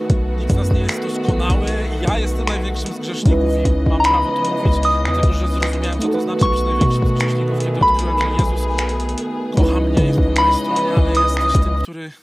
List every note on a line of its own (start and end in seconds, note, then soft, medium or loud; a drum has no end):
0.00 3.22 D#3 medium
0.00 2.81 A3 medium
0.00 3.22 A3 medium
0.00 2.82 B3 medium
0.00 3.22 B3 medium
0.00 2.83 D#4 medium
0.00 2.84 F#4 medium
0.00 3.22 F#4 medium
0.00 2.85 B4 medium
0.10 0.48 B1 loud
0.10 kick loud
0.10 closed hi-hat medium
0.50 0.88 F#2 loud
0.50 kick medium
0.50 closed hi-hat medium
0.71 kick medium
0.89 finger snap loud
0.89 closed hi-hat medium
1.28 2.04 B1 loud
1.28 kick medium
1.28 closed hi-hat soft
1.50 kick medium
1.50 closed hi-hat medium
1.68 closed hi-hat medium
2.08 2.83 B1 loud
2.08 kick medium
2.08 closed hi-hat medium
2.48 finger snap loud
2.48 closed hi-hat soft
2.86 closed hi-hat medium
3.23 3.64 C#2 loud
3.23 6.00 C#3 medium
3.23 6.00 E3 medium
3.23 5.97 G#3 medium
3.23 11.85 B3 medium
3.23 5.98 C#4 medium
3.23 6.00 D#5 medium
3.23 kick loud
3.23 closed hi-hat medium
3.27 5.99 D#4 medium
3.27 6.00 E4 medium
3.27 6.01 B4 medium
3.65 4.24 C#2 loud
3.65 kick medium
3.65 closed hi-hat medium
3.87 kick medium
4.00 4.06 A#5 medium
4.04 4.87 B5 medium
4.04 finger snap loud
4.04 closed hi-hat medium
4.45 closed hi-hat medium
4.65 5.07 C#2 loud
4.65 kick medium
4.83 5.99 D#6 loud
4.83 closed hi-hat medium
5.05 5.22 E2 loud
5.05 finger snap medium
5.23 5.99 C#2 loud
5.23 kick medium
5.23 closed hi-hat medium
5.62 finger snap loud
5.62 closed hi-hat soft
5.73 closed hi-hat soft
5.84 closed hi-hat soft
5.92 closed hi-hat soft
5.99 9.54 D#3 medium
5.99 9.12 A3 medium
5.99 9.54 A3 medium
5.99 9.13 B3 medium
5.99 7.59 F#4 medium
5.99 closed hi-hat medium
6.03 9.14 D#4 medium
6.03 9.15 F#4 medium
6.03 6.12 A4 medium
6.14 9.20 B4 medium
6.41 6.79 B1 loud
6.41 7.86 C#6 loud
6.41 kick loud
6.41 closed hi-hat medium
6.81 7.77 B2 loud
6.81 kick medium
6.81 closed hi-hat medium
7.02 kick medium
7.20 finger snap loud
7.20 closed hi-hat medium
7.60 9.55 G#4 medium
7.60 closed hi-hat medium
7.81 8.37 B1 medium
7.81 9.14 B5 medium
7.81 kick medium
7.99 closed hi-hat medium
8.21 finger snap medium
8.39 9.15 B1 loud
8.39 kick medium
8.39 closed hi-hat medium
8.78 finger snap loud
8.78 closed hi-hat medium
8.89 closed hi-hat soft
9.00 closed hi-hat soft
9.09 closed hi-hat soft
9.18 closed hi-hat medium
9.54 9.95 C#2 loud
9.54 11.85 C#3 medium
9.54 11.85 E3 medium
9.54 11.85 G#3 medium
9.54 11.85 C#4 medium
9.54 11.85 D#4 medium
9.54 11.85 D#5 medium
9.54 kick loud
9.54 closed hi-hat medium
9.60 11.85 E4 medium
9.60 11.85 B4 medium
9.97 10.17 C#3 loud
9.97 kick medium
9.97 closed hi-hat medium
10.18 10.56 C#2 loud
10.18 kick medium
10.36 11.19 B5 medium
10.36 finger snap loud
10.36 closed hi-hat medium
10.76 closed hi-hat medium
10.97 11.52 C#2 loud
10.97 kick medium
11.15 11.85 D#6 loud
11.15 closed hi-hat medium
11.37 finger snap medium
11.55 11.85 C#2 loud
11.55 kick medium
11.55 closed hi-hat medium